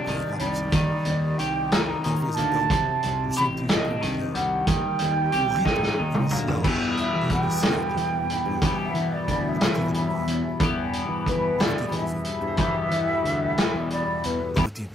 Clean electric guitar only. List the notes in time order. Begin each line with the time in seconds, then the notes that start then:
Already playing: C3 D4 G4
0.08 D#3
0.41 G3
0.74 D#3
1.40 G4
1.72 D#4
2.04 D#3
2.38 A#3
2.72 C3
3.37 G4
3.70 D4
4.01 D#3
4.35 G3
4.67 D#3
5.33 G4
5.65 D#4
5.99 D#3
6.32 A#3
6.63 E2 B2 E3 G3 B3 G4
8.63 E2 B2 E3 G3 B3 G4
10.60 E2 B2 E3 G3 B3 G4
12.58 E2 B2 E3 G3 B3 G4
14.56 E2 B2 E3 G3 B3 G4